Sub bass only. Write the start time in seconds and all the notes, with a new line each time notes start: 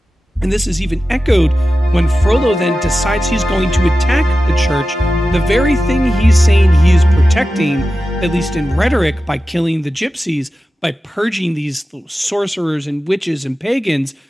0.35 F1
1.28 C2
2.21 C2
2.83 F1
3.76 C2
4.99 A1
5.30 G1
6.23 D2
7.16 D2
7.78 G1
8.71 D2
9.95 C2
10.12 F1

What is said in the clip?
And this is even echoed when Frollo then decides he's going to attack the church, the very thing he's saying he is protecting, at least in rhetoric, by killing the gypsies, by purging these sorcerers and witches and pagans.